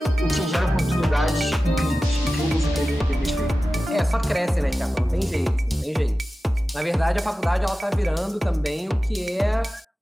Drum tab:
HH |--o---o---oo--o-|--o---o---o---o-|--o---o---o---o-|--o---o---o---o-|
SH |xxxxxxxxxxxxxxxx|xxxxxxxx-xxxxxxx|xxxxxxxx-xxxxxxx|xxxxxxxx-xxxxxxx|
CL |-x--x-x--x-x--x-|--x-x--x-x--x-x-|-x-x--x-x--x-x--|x-x--x-x--x-x--x|
CP |----x---x---x---|----------------|----------------|----------------|
BD |o---o---o---o---|o---o---o---o---|o---o---o---o---|o---o---o---o---|

HH |--o---o---oo--o-|
SH |xxxxxxxx-xxxxxxx|
CL |-x--x-x--x-x--x-|
CP |----------------|
BD |o---o---o---o---|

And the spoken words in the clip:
e te gera oportunidades incríveis, incríveis, incríveis, incríveis mesmo. É, só cresce, né, Tiago? Não tem jeito, não tem jeito. Na verdade, a faculdade ela está virando também o que é